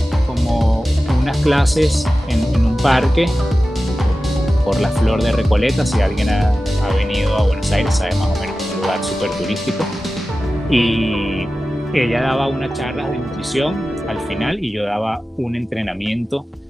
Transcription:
0.01 D4, closed hi-hat, tambourine
0.13 D4, kick, clap, closed hi-hat, tambourine
0.25 closed hi-hat
0.37 D2 D4, open hi-hat, tambourine
0.49 A1 D4, closed hi-hat, tambourine
0.61 B4, kick, closed hi-hat, tambourine
0.73 D4, closed hi-hat
0.85 D2 D4, open hi-hat, tambourine
0.97 D4, closed hi-hat, tambourine
1.09 C#5, kick, clap, closed hi-hat, tambourine
1.21 D4, closed hi-hat, tambourine
1.33 D2 D4, open hi-hat, tambourine
1.45 B4, closed hi-hat, tambourine
1.58 D4, kick, closed hi-hat, tambourine
1.70 D4, closed hi-hat, tambourine
1.82 D2, open hi-hat, tambourine
1.94 D4, closed hi-hat, tambourine
2.06 D4, kick, clap, closed hi-hat, tambourine
2.18 closed hi-hat
2.30 D2 D4, open hi-hat, tambourine
2.43 B1 D4, closed hi-hat, tambourine
2.54 D3 B3 C#4 B4 C#5, kick, closed hi-hat, tambourine
2.67 F#4, closed hi-hat
2.78 B1 F#4, open hi-hat, tambourine
2.91 F#4, closed hi-hat, tambourine
3.03 D5, kick, clap, closed hi-hat, tambourine
3.15 F#4, closed hi-hat
3.27 B1 F#4, open hi-hat, tambourine
3.39 D5, closed hi-hat, tambourine
3.51 F#4 A4, kick, closed hi-hat, tambourine
3.64 F#4, closed hi-hat
3.76 B1, open hi-hat, tambourine
3.88 F#4, closed hi-hat, tambourine
3.99 F#4 C#5, kick, clap, closed hi-hat, tambourine
4.12 closed hi-hat
4.24 B1 F#4, open hi-hat, tambourine
4.36 A1 F#4, closed hi-hat, tambourine
4.48 D4 B4 D5, kick, closed hi-hat, tambourine
4.60 B3, closed hi-hat
4.72 B1 B3, open hi-hat, tambourine
4.83 B3, closed hi-hat, tambourine
4.97 C#5, kick, clap, closed hi-hat, tambourine
5.09 B3, closed hi-hat
5.21 B1 B3, open hi-hat, tambourine
5.33 C#5, closed hi-hat, tambourine
5.45 B3, kick, closed hi-hat, tambourine
5.57 B3, closed hi-hat
5.69 B1, open hi-hat, tambourine
5.81 B3, closed hi-hat, tambourine
5.93 B3, kick, clap, closed hi-hat, tambourine
6.05 closed hi-hat
6.18 B1 B3, open hi-hat, tambourine
6.30 G1 B3, closed hi-hat, tambourine
6.41 G3 A3 A4 B4, kick, closed hi-hat, tambourine
6.54 D4, closed hi-hat
6.66 G1 D4, open hi-hat, tambourine
6.78 D4, closed hi-hat, tambourine
6.90 B4, kick, clap, closed hi-hat, tambourine
7.02 D4, closed hi-hat
7.14 G1 D4, open hi-hat, tambourine
7.26 B4, closed hi-hat, tambourine
7.38 D4 A4, kick, closed hi-hat, tambourine
7.51 D4, closed hi-hat
7.63 G1, open hi-hat, tambourine
7.74 D4, closed hi-hat, tambourine
7.87 D4, kick, clap, closed hi-hat, tambourine
7.99 closed hi-hat
8.11 G1 D4, open hi-hat, tambourine
8.23 D1 D4, closed hi-hat
8.35 G4 A4, closed hi-hat, tambourine
8.47 G3, clap, closed hi-hat
8.59 G3 C#5, open hi-hat, tambourine
8.72 G3, closed hi-hat, tambourine
8.83 A4 D5, clap, closed hi-hat, tambourine
8.96 G3, closed hi-hat, tambourine
9.08 G3, open hi-hat, tambourine
9.20 B4, closed hi-hat, tambourine
9.32 G3, snare, closed hi-hat, tambourine
9.44 G3, snare, closed hi-hat
9.56 open hi-hat, tambourine
9.68 G3, snare, closed hi-hat
9.80 G3, snare, clap, closed hi-hat, tambourine
9.93 snare, closed hi-hat, tambourine
10.05 G3, snare, open hi-hat, tambourine
10.17 G3, snare, closed hi-hat, tambourine
10.29 D2 D3 A3 E4 F#4 A4 D5 E5 E6, impact
10.41 D4
10.53 D4
10.65 D4
10.77 B4
10.89 D4
11.01 D4
11.13 B4
11.26 D4
11.38 D4
11.62 D4
11.74 D4
11.98 D4
12.10 D4
12.22 F#4
12.34 A3
12.46 A3
12.59 A3
12.71 F#4
12.83 A3
12.95 A3
13.07 F#4
13.19 A3
13.31 A3
13.55 A3
13.67 A3
13.92 A3
14.04 A3
14.16 D3 A3 E4 F#4 A4 D5
14.28 D4
14.40 D4

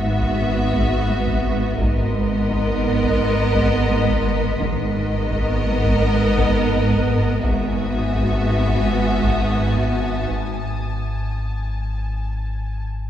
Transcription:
Already playing: G#1 G#2 B3 F#4 E5
0.04 G#2
0.22 taiko
0.40 G#3
0.74 G#3, taiko
1.11 G#2
1.27 taiko
1.46 G#2
1.78 G#1 G#2 B3 A#4 D#5 C6 B6, taiko
2.16 G#2
2.50 G#3, taiko
2.85 G#2
3.03 taiko
3.20 G#3
3.55 G#3, taiko
3.91 G#2
4.07 taiko
4.26 G#2
4.60 G#1 G#2 B3 A#4 D#5, taiko
4.96 G#2
5.22 C#6
5.31 G#3, taiko
5.68 G#2
5.85 taiko
6.03 G#3
6.37 G#3, taiko
6.74 G#2
6.91 taiko
7.09 G#2
7.43 G#1 G#2 B3 F#4 E5 G#5 D#6, taiko
7.80 G#2
8.15 G#3 A5, taiko
8.51 G#2
8.68 taiko
8.87 G#3
9.21 G#3, taiko
9.57 G#2
9.75 taiko
9.93 G#2
10.31 G#1

